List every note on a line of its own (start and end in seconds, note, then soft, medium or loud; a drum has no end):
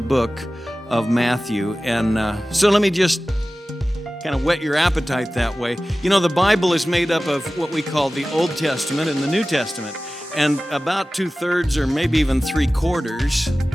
0.00 1.18 D#2 medium
0.00 0.26 D#3 medium
0.00 1.18 D#3 medium
0.00 0.26 C4 medium
0.00 1.16 C4 medium
0.00 1.16 G4 medium
0.00 0.26 A#4 medium
0.14 0.64 A#4 medium
0.42 0.78 D#3 medium
0.42 0.78 C4 medium
0.42 0.79 G4 medium
0.67 0.94 D5 loud
0.93 1.13 D#3 medium
0.93 1.13 C4 medium
0.93 1.13 D#4 medium
0.93 1.20 D#5 loud
1.19 3.27 C2 medium
1.19 3.27 C3 medium
1.19 1.47 E3 medium
1.19 1.47 C4 medium
1.19 3.27 E4 medium
1.19 2.00 G4 medium
1.19 3.27 G4 medium
1.19 1.47 G4 medium
1.60 1.87 E3 medium
1.60 1.87 C4 medium
1.60 1.87 G4 medium
1.97 2.35 E3 medium
1.97 2.35 C4 medium
1.97 2.35 G4 medium
1.97 2.25 D5 medium
2.23 2.98 C5 medium
2.51 2.87 E3 medium
2.51 2.87 C4 medium
2.51 2.87 G4 medium
3.03 3.21 E3 medium
3.03 3.21 C4 medium
3.03 3.21 G4 loud
3.28 3.56 D3 medium
3.28 3.56 C4 medium
3.28 4.09 A#4 medium
3.28 3.56 A#4 medium
3.28 kick loud
3.28 snare medium
3.28 crash loud
3.28 riser medium
3.43 closed hi-hat soft
3.69 3.86 D3 medium
3.69 3.86 C4 medium
3.69 3.86 A#4 medium
3.69 closed hi-hat medium
3.81 kick loud
3.81 snare medium
3.95 4.30 D3 medium
3.95 4.30 C4 medium
3.95 4.30 A#4 medium
3.95 closed hi-hat medium
4.06 4.33 F5 loud
4.21 closed hi-hat medium
4.32 5.13 A#4 medium
4.32 kick loud
4.32 snare medium
4.47 4.82 D3 medium
4.47 4.82 C4 medium
4.47 4.82 A#4 medium
4.47 closed hi-hat medium
4.73 closed hi-hat medium
4.85 kick loud
4.85 snare medium
4.99 5.12 D3 medium
4.99 5.10 C4 medium
4.99 5.12 A#4 medium
4.99 closed hi-hat soft
5.10 5.64 F3 medium
5.10 5.64 C4 medium
5.10 5.64 G4 medium
5.10 5.38 F5 loud
5.25 closed hi-hat medium
5.36 6.11 G4 medium
5.36 kick loud
5.36 snare medium
5.52 closed hi-hat medium
5.77 5.95 F3 medium
5.77 5.95 C4 medium
5.77 5.95 G4 medium
5.77 closed hi-hat medium
5.90 kick loud
5.90 snare medium
6.03 6.39 F3 medium
6.03 6.39 C4 medium
6.03 6.39 E4 medium
6.03 closed hi-hat medium
6.15 6.42 C5 medium
6.30 closed hi-hat medium
6.41 7.22 F4 medium
6.41 kick loud
6.41 snare medium
6.56 6.91 F3 medium
6.56 6.91 C4 medium
6.56 6.91 G4 medium
6.56 closed hi-hat medium
6.68 snare medium
6.82 closed hi-hat medium
6.94 kick loud
6.94 snare medium
7.08 7.35 F3 medium
7.08 7.35 C4 medium
7.08 7.35 G4 medium
7.08 closed hi-hat soft
7.19 7.47 C5 loud
7.19 snare medium
7.34 closed hi-hat medium
7.45 9.53 D#2 medium
7.45 9.53 D#3 medium
7.45 7.73 D#3 medium
7.45 11.60 C4 medium
7.45 7.73 C4 medium
7.45 7.56 D#4 medium
7.45 11.60 G4 medium
7.45 7.73 G4 medium
7.45 8.26 A#4 loud
7.45 kick loud
7.45 snare loud
7.45 shaker medium
7.60 closed hi-hat medium
7.60 shaker medium
7.72 muted clean electric guitar stroke soft
7.72 snare medium
7.72 open hi-hat medium
7.72 shaker soft
7.86 8.04 D#3 medium
7.86 8.04 C4 medium
7.86 7.95 C4 medium
7.86 8.04 A4 medium
7.86 closed hi-hat medium
7.86 shaker medium
7.99 muted clean electric guitar stroke soft
7.99 kick loud
7.99 snare loud
7.99 shaker medium
8.12 8.47 D#3 medium
8.12 8.48 C4 medium
8.12 8.48 G4 medium
8.12 snare loud
8.12 closed hi-hat medium
8.12 shaker medium
8.23 8.34 A3 medium
8.23 8.51 D#5 loud
8.23 snare loud
8.23 open hi-hat medium
8.23 shaker soft
8.38 8.47 A#3 medium
8.38 snare loud
8.38 closed hi-hat medium
8.38 shaker medium
8.49 8.61 C4 medium
8.49 9.31 A#4 loud
8.49 kick loud
8.49 snare loud
8.49 shaker medium
8.64 9.00 D#3 medium
8.64 9.00 C4 medium
8.64 9.00 G4 medium
8.64 muted clean electric guitar stroke soft
8.64 snare loud
8.64 closed hi-hat medium
8.64 shaker medium
8.77 snare loud
8.77 open hi-hat medium
8.77 shaker soft
8.91 8.99 C4 medium
8.91 snare loud
8.91 closed hi-hat medium
8.91 shaker medium
9.03 9.13 D4 medium
9.03 snare loud
9.03 shaker medium
9.17 9.43 D#3 medium
9.17 9.44 C4 medium
9.17 9.44 G4 medium
9.17 muted clean electric guitar stroke soft
9.17 snare loud
9.17 closed hi-hat soft
9.17 shaker soft
9.27 9.55 F5 loud
9.27 open hi-hat medium
9.27 shaker medium
9.43 9.51 D#4 medium
9.43 closed hi-hat medium
9.43 shaker medium
9.53 11.62 F2 medium
9.53 11.62 F3 medium
9.53 9.82 F3 medium
9.53 9.82 C4 medium
9.53 9.65 F4 medium
9.53 10.35 G4 medium
9.53 9.82 G4 medium
9.81 muted clean electric guitar stroke soft
9.95 10.12 F3 medium
9.95 10.04 C4 medium
9.95 10.12 C4 medium
9.95 10.13 G4 medium
10.07 muted clean electric guitar stroke soft
10.21 10.56 F3 medium
10.21 10.56 C4 medium
10.21 10.56 G4 medium
10.31 10.43 G3 medium
10.31 10.59 D5 medium
10.47 10.56 A3 medium
10.58 10.69 C4 medium
10.58 11.39 C5 loud
10.73 11.08 F3 medium
10.73 11.08 C4 medium
10.73 11.08 G4 medium
10.73 muted clean electric guitar stroke soft
10.99 11.08 C4 medium
11.12 11.22 D4 medium
11.25 11.52 F3 medium
11.25 11.52 C4 medium
11.25 11.52 G4 medium
11.25 muted clean electric guitar stroke soft
11.36 11.42 F5 medium
11.52 11.60 F4 medium
11.64 11.84 A#1 loud
11.64 12.17 F3 medium
11.64 11.74 A#3 medium
11.64 12.18 C4 medium
11.64 12.18 D4 medium
11.64 12.18 A#4 medium
11.64 kick loud
11.64 crash loud
11.64 shaker medium
11.78 closed hi-hat medium
11.78 shaker medium
11.90 12.02 F5 medium
11.90 muted clean electric guitar stroke soft
11.90 open hi-hat medium
11.90 shaker soft
12.04 12.13 A#2 loud
12.04 12.13 C4 medium
12.04 closed hi-hat medium
12.04 shaker medium
12.16 12.26 C4 medium
12.16 kick loud
12.16 snare loud
12.16 clap loud
12.16 shaker medium
12.30 12.39 C2 medium
12.30 muted clean electric guitar stroke soft
12.30 closed hi-hat medium
12.30 shaker medium
12.42 12.69 F3 medium
12.42 12.69 C4 medium
12.42 12.69 D4 medium
12.42 12.69 A#4 medium
12.42 12.54 G5 medium
12.42 open hi-hat medium
12.42 shaker soft
12.56 12.65 D2 medium
12.56 12.65 D4 medium
12.56 closed hi-hat medium
12.56 shaker medium
12.68 kick loud
12.68 shaker medium
12.82 13.44 F3 medium
12.82 13.44 C4 medium
12.82 13.44 D4 medium
12.82 13.44 A#4 medium
12.82 12.92 A5 medium
12.82 closed hi-hat medium
12.82 shaker medium
12.94 13.04 A#3 medium
12.94 open hi-hat medium
12.94 shaker medium
13.08 13.30 A#5 medium
13.08 closed hi-hat medium
13.08 shaker medium
13.20 13.40 A#1 loud
13.20 13.30 D4 medium
13.20 kick loud
13.20 snare medium
13.20 clap loud
13.20 shaker medium
13.34 muted clean electric guitar stroke soft
13.34 closed hi-hat medium
13.34 shaker medium
13.46 13.66 F1 loud
13.46 13.74 G3 loud
13.46 13.74 C4 medium
13.46 13.74 F4 medium
13.46 13.74 C5 loud
13.46 open hi-hat medium
13.46 shaker medium
13.60 13.69 C4 medium
13.60 closed hi-hat medium
13.60 shaker medium